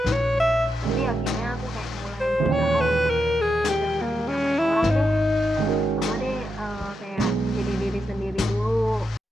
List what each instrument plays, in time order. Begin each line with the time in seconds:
Already playing: alto saxophone B4
0.04 upright bass A#1, brush sweep, snare
0.12 alto saxophone C#5
0.40 alto saxophone E5
0.84 upright piano D#3 G#3 C#4 F#4
0.89 upright piano A#4
1.26 brush sweep, snare, hi-hat pedal
2.21 alto saxophone C5
2.40 upright piano A#2 E3
2.45 upright bass D#2, upright piano D#3 C#4, brush sweep
2.51 alto saxophone C#5, upright piano G5
2.81 alto saxophone B4
3.10 alto saxophone A#4
3.41 alto saxophone G#4
3.64 brush sweep, snare, hi-hat pedal
3.69 alto saxophone G4
4.02 alto saxophone A#3
4.28 alto saxophone C#4
4.59 alto saxophone E4
4.83 upright bass G#1, brush sweep, snare
4.90 alto saxophone D#4
5.57 upright piano D#3 G#3
5.62 upright piano C#4 F#4
5.68 upright piano A#4
6.01 brush sweep, snare, hi-hat pedal
6.80 muted upright bass stroke
7.18 upright bass B1, upright piano G#3 B3 D#4 G#4, brush sweep, snare
8.38 upright bass A1, brush sweep, snare, hi-hat pedal